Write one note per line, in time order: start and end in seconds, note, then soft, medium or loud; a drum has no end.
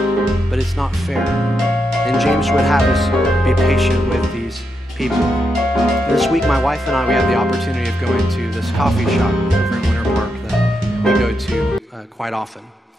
0.00 0.23 G#1 medium
0.00 0.14 G#3 medium
0.00 0.13 C4 medium
0.00 0.14 D#4 medium
0.00 0.14 G4 medium
0.16 0.26 G#3 medium
0.16 0.27 C4 medium
0.16 0.27 D#4 medium
0.16 0.27 G4 medium
0.27 0.89 F1 medium
0.27 kick soft
0.27 ride medium
0.60 hi-hat pedal medium
0.60 ride medium
0.93 1.24 F2 medium
0.93 hi-hat pedal soft
0.93 ride medium
1.15 1.57 G#3 medium
1.15 1.57 C4 medium
1.15 1.57 C#4 medium
1.15 1.57 F4 medium
1.26 2.21 A#1 medium
1.26 kick soft
1.26 ride medium
1.59 1.91 C#5 medium
1.59 1.90 F5 medium
1.59 hi-hat pedal medium
1.59 ride medium
1.92 2.24 C#5 medium
1.92 2.23 F5 medium
1.92 hi-hat pedal medium
1.92 ride medium
2.13 2.56 G#3 medium
2.13 2.56 C4 medium
2.13 2.56 C#4 medium
2.13 2.56 F4 medium
2.13 ride soft
2.25 3.20 F1 medium
2.25 2.34 C#5 medium
2.25 2.32 G5 loud
2.25 kick soft
2.25 ride medium
2.47 2.78 C#5 medium
2.47 2.80 F5 medium
2.57 3.07 G#3 medium
2.57 3.08 C4 medium
2.57 3.08 C#4 medium
2.57 3.08 F4 medium
2.57 hi-hat pedal medium
2.57 ride medium
2.79 3.11 C5 medium
2.79 3.13 D#5 loud
2.79 kick medium
2.79 ride medium
3.12 3.23 G#3 medium
3.12 3.23 C4 medium
3.12 3.23 D#4 medium
3.12 3.23 G4 medium
3.12 3.25 A#4 medium
3.12 3.24 C#5 medium
3.24 3.97 F1 medium
3.24 3.45 G#4 medium
3.24 3.45 C5 medium
3.24 kick soft
3.24 ride medium
3.46 3.52 G#4 medium
3.46 3.51 C5 medium
3.57 4.07 G#3 medium
3.57 4.07 C4 medium
3.57 4.07 D#4 medium
3.57 4.07 G4 medium
3.57 3.89 C5 medium
3.57 3.89 D#5 medium
3.57 hi-hat pedal medium
3.57 ride medium
3.90 hi-hat pedal medium
3.90 ride medium
4.01 4.11 C2 medium
4.10 4.22 D#2 medium
4.10 4.21 G#3 medium
4.10 4.22 C4 medium
4.10 4.21 D#4 medium
4.10 4.22 G4 medium
4.10 ride soft
4.23 5.18 C2 medium
4.23 kick soft
4.23 ride medium
4.56 ride medium
4.89 hi-hat pedal medium
5.00 snare medium
5.10 5.52 G#3 medium
5.10 5.52 B3 medium
5.10 5.52 D#4 medium
5.10 5.52 F4 medium
5.10 snare medium
5.22 6.05 C#2 medium
5.22 kick medium
5.22 crash medium
5.55 5.87 C#5 medium
5.55 5.86 F5 medium
5.55 hi-hat pedal medium
5.55 ride medium
5.75 5.86 G#3 medium
5.75 5.86 B3 medium
5.75 5.86 D#4 medium
5.75 5.86 F4 medium
5.75 snare medium
5.88 6.19 C#5 medium
5.88 6.22 F5 medium
5.88 hi-hat pedal soft
5.88 ride medium
6.08 6.19 A#3 medium
6.08 6.19 C4 medium
6.08 6.20 E4 medium
6.08 6.20 G4 medium
6.08 muted upright bass stroke soft
6.08 ride soft
6.20 7.16 C2 medium
6.20 6.28 E5 medium
6.20 6.25 G5 medium
6.20 kick soft
6.20 ride medium
6.40 6.84 C5 medium
6.40 6.84 E5 medium
6.40 kick medium
6.40 ride medium
6.54 hi-hat pedal soft
6.75 ride soft
6.86 7.07 C5 medium
6.86 7.08 E5 medium
6.86 ride medium
7.06 7.50 G#3 medium
7.06 7.50 C4 medium
7.06 7.50 D#4 medium
7.06 7.50 G4 medium
7.06 8.81 C5 medium
7.06 8.80 F5 medium
7.20 8.14 F2 medium
7.20 kick soft
7.20 ride medium
7.53 hi-hat pedal medium
7.53 ride medium
7.74 ride soft
7.85 hi-hat pedal medium
7.85 ride medium
8.06 8.17 G#3 medium
8.06 8.17 C4 medium
8.06 8.17 D#4 medium
8.06 8.18 G4 medium
8.06 ride soft
8.19 8.80 F2 medium
8.19 kick soft
8.19 ride medium
8.52 hi-hat pedal medium
8.63 snare medium
8.74 floor tom medium
8.85 9.15 D#2 medium
8.85 snare medium
8.96 snare medium
9.05 9.48 F2 medium
9.05 9.48 G#3 medium
9.05 9.48 C4 medium
9.05 9.48 D#4 medium
9.05 9.48 G4 medium
9.05 snare medium
9.18 9.49 F2 medium
9.18 kick medium
9.18 crash medium
9.50 9.82 G2 medium
9.50 10.02 C5 medium
9.50 hi-hat pedal medium
9.50 ride medium
9.71 snare medium
9.83 10.15 D#2 medium
9.83 kick soft
9.83 snare soft
9.83 hi-hat pedal medium
9.83 ride medium
10.04 10.15 G#3 medium
10.04 10.15 C4 medium
10.04 10.15 D#4 medium
10.04 10.15 G4 medium
10.04 10.17 G#4 medium
10.04 kick medium
10.04 ride soft
10.16 10.48 C2 medium
10.16 kick soft
10.16 ride medium
10.49 10.69 A#1 medium
10.49 11.01 D#5 medium
10.49 kick soft
10.49 hi-hat pedal medium
10.49 ride medium
10.71 muted upright bass stroke soft
10.82 11.14 G#1 medium
10.82 kick soft
10.82 ride medium
11.05 11.15 G#3 medium
11.05 11.15 C4 medium
11.05 11.15 D#4 medium
11.05 11.15 G4 medium
11.05 11.12 C5 medium
11.15 11.47 C2 medium
11.15 kick soft
11.15 ride medium
11.48 11.58 D2 medium
11.48 11.70 A#4 medium
11.48 kick soft
11.48 hi-hat pedal soft
11.48 ride medium
11.58 11.69 C2 medium
11.70 11.78 G#1 medium
11.70 11.78 G4 medium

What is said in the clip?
But it's not fair. And James would have us be patient with these people. This week, my wife and I, we had the opportunity of going to this coffee shop over in Winter Park that we go to uh, quite often.